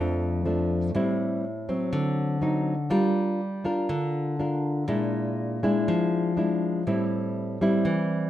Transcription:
0.00 0.91 F2 medium
0.00 0.41 F3 medium
0.00 0.41 A3 medium
0.00 0.41 D4 medium
0.45 0.90 F3 soft
0.45 0.91 A3 medium
0.45 0.91 D4 medium
0.95 1.90 A2 medium
0.95 1.44 G3 soft
0.95 1.44 C4 medium
0.95 1.44 E4 medium
1.69 2.38 F#3 medium
1.69 2.39 C4 medium
1.93 2.89 D3 medium
2.41 2.73 F#3 soft
2.41 2.74 C4 soft
2.41 2.74 D#4 medium
2.90 3.87 G3 medium
2.90 3.40 D4 medium
2.90 3.40 F4 medium
2.90 3.40 A#4 soft
3.64 4.35 D4 medium
3.64 4.35 F4 medium
3.64 4.36 A#4 medium
3.89 4.86 D3 medium
4.39 4.85 D4 soft
4.39 4.85 F4 soft
4.39 4.85 A#4 soft
4.88 5.85 A#2 medium
4.88 5.59 G#3 soft
4.88 5.59 D4 medium
4.88 5.59 E4 medium
5.63 6.33 G#3 medium
5.63 6.33 D4 medium
5.63 6.34 E4 medium
5.88 6.84 F3 medium
6.37 6.82 G#3 soft
6.37 6.83 D4 soft
6.37 6.83 E4 medium
6.87 7.83 A2 medium
6.87 7.57 G3 medium
6.87 7.57 C4 medium
6.87 7.58 E4 medium
7.61 8.29 G3 medium
7.61 8.29 C4 medium
7.61 8.29 E4 medium
7.85 8.29 E3 medium

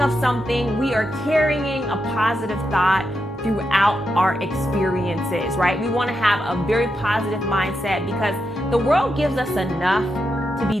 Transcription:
0.00 0.33 A#1 medium
0.00 0.22 A#3 medium
0.00 2.42 F#4 medium
0.00 0.27 A#5 medium
0.22 2.04 A#3 medium
0.44 0.82 C#2 medium
0.44 1.12 C#4 medium
0.68 1.35 G#4 medium
0.80 2.17 F6 medium
0.89 1.27 G#1 medium
1.12 1.58 C#4 medium
1.35 1.73 C#2 medium
1.35 1.81 G#4 medium
1.47 2.83 G#5 soft
1.59 2.48 C#4 medium
1.81 2.37 G#1 medium
1.81 2.70 G#4 medium
2.04 4.06 A#3 medium
2.49 2.86 C#2 medium
2.49 3.14 C#4 medium
2.71 3.38 G#4 medium
2.94 3.31 G#1 medium
3.15 3.60 C#4 medium
3.38 3.76 C#2 medium
3.38 3.83 G#4 medium
3.61 4.50 C#4 medium
3.83 4.39 G#1 medium
3.83 4.72 G#4 medium
4.06 6.06 A#3 medium
4.50 4.88 C#2 medium
4.50 5.17 C#4 medium
4.67 6.02 A#5 soft
4.72 5.40 G#4 medium
4.95 5.32 G#1 medium
5.17 5.62 C#4 medium
5.40 5.77 C#2 medium
5.40 5.85 G#4 medium
5.62 6.51 C#4 medium
5.85 6.41 G#1 medium
5.85 6.73 G#4 medium
6.07 8.11 A#3 medium
6.24 7.60 B5 medium
6.51 6.90 C#2 medium
6.51 7.19 C#4 medium
6.74 7.41 G#4 medium
6.97 7.35 G#1 medium
7.19 7.64 C#4 medium
7.41 7.80 C#2 medium
7.41 7.87 G#4 medium
7.47 8.76 C#6 soft
7.64 8.56 C#4 medium
7.87 8.45 G#1 medium
7.87 8.79 G#4 medium
8.11 10.15 A#3 medium
8.56 8.95 C#2 medium
8.56 10.72 F#3 medium
8.56 10.72 A#3 medium
8.56 9.24 C#4 medium
8.56 10.72 C#4 medium
8.79 10.72 G#4 medium
9.02 9.40 C#2 medium
9.24 9.69 C#4 medium
9.47 9.85 C#2 medium
9.47 9.91 F#4 medium
9.69 10.59 C#4 medium
9.92 10.48 C#2 medium
9.92 10.72 F#4 medium
10.15 10.72 A#3 medium
10.33 10.72 F6 medium
10.38 10.72 G#6 soft
10.42 10.72 A#6 medium
10.60 10.72 C#2 medium
10.60 10.72 C#4 medium

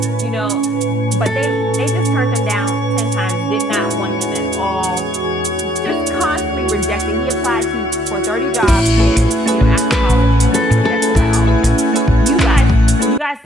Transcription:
0.00 3.68 A2 medium
0.00 3.68 A3 medium
0.00 3.68 C#4 medium
0.00 3.69 E4 medium
0.00 0.60 B4 medium
0.00 3.68 B4 medium
0.00 3.71 B4 medium
0.00 8.69 C#5 medium
0.00 3.68 G#5 medium
0.00 3.70 G#5 medium
0.00 8.69 C#6 medium
0.00 shaker soft
0.19 shaker soft
0.50 shaker medium
0.64 shaker medium
0.81 shaker soft
1.12 shaker medium
1.26 3.38 A4 loud
1.26 shaker soft
1.43 shaker soft
1.74 shaker medium
1.88 shaker soft
2.05 shaker soft
2.36 shaker medium
2.50 shaker soft
2.68 shaker soft
2.98 shaker medium
3.12 shaker medium
3.29 shaker soft
3.60 shaker medium
3.70 5.87 E2 medium
3.70 5.84 G#3 medium
3.70 5.85 D#4 medium
3.70 5.86 E4 medium
3.70 8.63 F#4 medium
3.70 5.87 G#4 medium
3.70 shaker medium
3.74 5.87 F#4 medium
3.74 5.88 B4 medium
3.91 shaker soft
4.21 shaker medium
4.35 shaker soft
4.53 shaker soft
4.84 shaker medium
4.97 shaker soft
5.14 shaker soft
5.45 shaker medium
5.59 shaker medium
5.76 shaker soft
5.86 8.64 D2 medium
5.86 8.63 A3 medium
5.86 8.63 D4 medium
5.86 8.64 E4 medium
5.91 8.65 F#4 medium
5.91 8.66 C#5 medium
6.07 shaker medium
6.21 shaker medium
6.38 shaker soft
6.69 shaker medium
6.83 shaker soft
7.00 shaker soft
7.31 shaker medium
7.44 shaker soft
7.62 shaker soft
7.93 shaker medium
8.06 shaker medium
8.24 shaker soft
8.54 shaker medium
8.62 8.68 F#4 medium
8.62 13.18 F#6 medium
8.67 9.06 A1 medium
8.67 13.18 A3 medium
8.67 13.18 C#4 medium
8.67 9.95 E4 medium
8.67 13.18 F#5 medium
8.67 13.18 G#5 medium
8.67 kick loud
8.67 crash loud
8.67 shaker medium
8.86 open hi-hat soft
8.86 shaker soft
8.97 9.42 A3 medium
8.97 9.42 C#4 medium
8.97 9.42 E4 medium
8.97 9.43 G#4 medium
8.97 9.43 B4 medium
9.16 9.25 A1 loud
9.16 open hi-hat medium
9.16 shaker medium
9.31 shaker medium
9.46 9.87 A3 medium
9.46 9.88 C#4 medium
9.46 9.88 E4 medium
9.46 9.89 G#4 medium
9.46 9.89 B4 loud
9.46 open hi-hat soft
9.46 shaker soft
9.61 9.72 A1 medium
9.78 open hi-hat medium
9.78 shaker medium
9.90 10.03 A3 medium
9.90 10.03 C#4 medium
9.90 10.03 E4 medium
9.90 10.04 G#4 medium
9.90 10.54 B4 loud
9.90 10.04 B4 medium
9.90 kick loud
9.90 clap medium
9.90 shaker medium
10.09 10.46 A1 medium
10.09 shaker soft
10.40 open hi-hat medium
10.40 shaker medium
10.52 10.80 A3 medium
10.52 10.81 C#4 medium
10.52 10.81 E4 medium
10.52 10.81 G#4 medium
10.52 10.83 A4 medium
10.52 10.82 B4 medium
10.52 shaker medium
10.70 10.79 A2 loud
10.70 shaker soft
10.83 10.96 A3 loud
10.83 10.96 C#4 medium
10.83 10.96 E4 medium
10.83 10.97 G#4 medium
10.83 11.17 A4 loud
10.83 10.97 B4 loud
11.01 11.42 A3 medium
11.01 11.43 C#4 medium
11.01 11.43 E4 medium
11.01 11.43 G#4 medium
11.01 11.44 B4 loud
11.01 open hi-hat medium
11.01 shaker medium
11.15 11.53 A1 loud
11.15 12.97 E4 medium
11.15 kick loud
11.15 shaker medium
11.33 open hi-hat soft
11.33 shaker soft
11.45 11.90 A3 medium
11.45 11.90 C#4 medium
11.45 11.90 E4 medium
11.45 11.91 G#4 medium
11.45 11.91 B4 medium
11.63 11.72 A1 loud
11.63 open hi-hat medium
11.63 shaker medium
11.79 shaker medium
11.93 12.35 A3 loud
11.93 12.35 C#4 medium
11.93 12.36 E4 medium
11.93 12.36 G#4 medium
11.93 12.37 B4 loud
11.93 open hi-hat soft
11.93 shaker soft
12.07 12.19 A1 loud
12.07 kick medium
12.26 open hi-hat medium
12.26 shaker medium
12.38 12.50 A3 medium
12.38 12.51 C#4 medium
12.38 12.51 E4 medium
12.38 12.51 G#4 medium
12.38 12.52 B4 medium
12.38 kick loud
12.38 clap medium
12.38 shaker medium
12.56 12.93 A1 medium
12.56 shaker soft
12.70 kick loud
12.88 open hi-hat medium
12.88 shaker medium
12.99 13.18 A3 medium
12.99 13.18 C#4 medium
12.99 13.18 E4 medium
12.99 13.18 G#4 medium
12.99 13.18 B4 medium
12.99 shaker medium

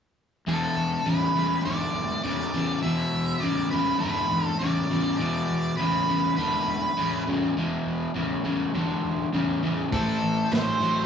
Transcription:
0.47 0.67 E1 medium
0.47 1.00 E2 medium
0.47 1.00 B2 medium
0.47 1.09 A4 medium
0.77 0.96 E1 medium
1.06 1.26 E1 medium
1.06 1.33 E2 medium
1.06 1.33 C#3 medium
1.06 1.65 B4 medium
1.35 1.55 E1 medium
1.35 1.62 E2 medium
1.35 1.62 C#3 medium
1.65 1.85 E1 medium
1.65 2.18 E2 medium
1.65 2.18 D3 medium
1.65 2.22 D5 medium
1.94 2.14 E1 medium
2.23 2.44 E1 medium
2.23 2.51 E2 medium
2.23 2.51 C#3 medium
2.23 2.79 D5 medium
2.54 2.80 E2 medium
2.54 2.74 E2 medium
2.54 2.81 C#3 medium
2.83 3.03 E1 medium
2.83 3.37 E2 medium
2.83 3.37 B2 medium
2.83 3.44 E5 loud
3.14 3.33 E1 medium
3.40 3.62 E1 medium
3.40 3.69 E2 medium
3.40 3.69 C#3 medium
3.40 3.70 D5 loud
3.71 3.92 E1 medium
3.71 3.99 E2 medium
3.71 3.99 C#3 medium
3.71 3.98 B4 medium
3.99 4.21 E1 medium
3.99 4.55 E2 medium
3.99 4.55 D3 medium
3.99 4.47 B4 medium
4.32 4.51 E1 loud
4.47 4.59 A4 medium
4.59 4.81 E1 medium
4.59 4.87 E2 medium
4.59 4.88 C#3 medium
4.59 5.16 D5 medium
4.90 5.17 E2 medium
4.90 5.11 E2 medium
4.90 5.17 C#3 loud
5.17 5.40 E1 medium
5.17 5.73 E2 medium
5.17 5.73 B2 medium
5.17 5.77 D5 loud
5.50 5.70 E1 medium
5.77 5.99 E1 medium
5.77 6.05 E2 medium
5.77 6.06 C#3 medium
5.77 6.35 B4 medium
6.08 6.29 E1 medium
6.08 6.35 E2 medium
6.08 6.35 C#3 medium
6.36 6.58 E1 medium
6.36 6.91 E2 medium
6.36 6.91 D3 medium
6.36 7.22 B4 medium
6.67 6.87 E1 medium
6.97 7.17 E1 medium
6.97 7.24 E2 medium
6.97 7.24 C#3 loud
7.27 7.53 E2 medium
7.27 7.47 E2 medium
7.27 7.54 C#3 medium
7.57 7.76 E1 medium
7.57 8.10 E2 medium
7.57 8.10 B2 medium
7.86 8.06 E1 medium
8.14 8.35 E1 medium
8.14 8.42 E2 medium
8.14 8.42 C#3 medium
8.44 8.65 E1 medium
8.44 8.71 E2 medium
8.44 8.72 C#3 medium
8.74 8.94 E1 medium
8.74 9.28 E2 medium
8.74 9.28 D3 medium
9.05 9.24 E1 medium
9.33 9.54 E1 medium
9.33 9.60 E2 medium
9.33 9.60 C#3 medium
9.63 9.90 E2 medium
9.63 9.83 E2 medium
9.63 9.90 C#3 medium
9.92 10.12 A1 medium
9.92 10.46 A2 medium
9.92 10.46 E3 medium
9.92 11.06 C4 medium
9.92 11.06 E4 medium
9.92 11.06 G4 medium
9.92 10.54 A4 medium
9.92 11.06 C5 medium
9.92 kick loud
9.92 open hi-hat medium
10.22 10.42 A1 medium
10.52 10.71 A1 medium
10.52 10.79 A2 medium
10.52 10.79 F#3 medium
10.52 11.04 C5 medium
10.52 snare loud
10.52 open hi-hat medium
10.80 11.00 A1 medium
10.80 11.06 A2 medium
10.80 11.06 F#3 medium

